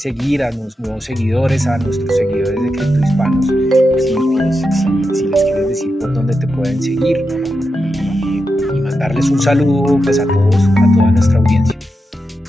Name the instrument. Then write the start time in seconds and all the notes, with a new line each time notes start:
marimba
1.12 G2
1.37 D3
1.61 B3
1.85 G4
2.09 B4
2.33 G4
2.57 B3
2.80 D3
3.03 G3
3.25 C4
3.49 G4
3.71 C5
3.94 G4
4.17 C4
4.40 E3
4.64 G3
4.87 D4
5.10 G4
5.33 D5
5.56 G4
5.81 D4
6.04 C3
6.29 E3
6.54 C4
6.79 E4
7.02 C5
7.28 E4
7.51 C4
7.74 E3
7.99 G3
8.23 D4
8.47 G4
8.69 C#3
8.93 E3
9.16 E3 C#4
9.40 A#2
9.62 F3
9.85 C#4
10.07 G#4
10.29 G2
10.53 G3
10.76 G3 A#3
11.00 F2
11.22 C3
11.46 A3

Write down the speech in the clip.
seguir, a los nuevos seguidores, a nuestros seguidores de criptohispanos, si, si, les quieres decir por dónde te pueden seguir y, y mandarles un saludo pues a todos, a toda nuestra audiencia.